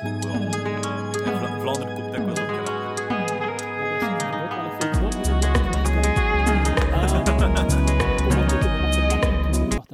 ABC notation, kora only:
X:1
M:4/4
L:1/16
Q:"Swing 16ths" 1/4=98
K:C#dor
V:1 name="Kora"
z3 G G, C2 G B, z6 G | G, C2 G B, z4 z A, D D B, z D, | z3 G,4 G, F2 D, D z3 G,- | G,3 G, F2 D, D z3 G,4 G, |]